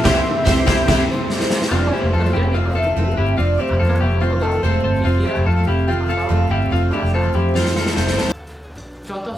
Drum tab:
CC |x-------x-------|----------------|----------------|----------------|
SD |o---o-o-o---oooo|----------------|----------------|----------------|
BD |o---o-o-o-------|----------------|----------------|----------------|

CC |----------------|
SD |--------oooooooo|
BD |----------------|